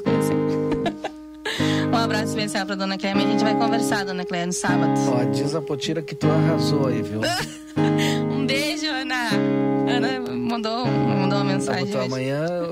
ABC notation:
X:1
M:4/4
L:1/8
Q:1/4=78
K:Abmix
V:1 name="Steel-string acoustic guitar" clef=bass
[A,,E,A,CEB]2 [A,,E,A,] z [A,,E,A,CEB]2 [A,,E,A,] z | [D,A,DEA]2 [D,A,] z [D,A,DEA]2 [D,A,] [D,A,] | [A,,E,B,CEA]2 [A,,E,B,] [A,,E,B,] [A,,E,B,CEA]2 [A,,E,B,] z | [D,A,DEA]2 [D,A,] z [D,A,DEA]2 [D,A,] z |]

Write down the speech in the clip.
coisas assim. um abraço especial pra Dona Cleia, mas a gente vai conversar, Dona Cleia, no sábado. Ó, diz a Potira que tu arrasou aí, viu? um beijo, Ana. Ana mandou, mandou uma Tá, mensagem. amanhã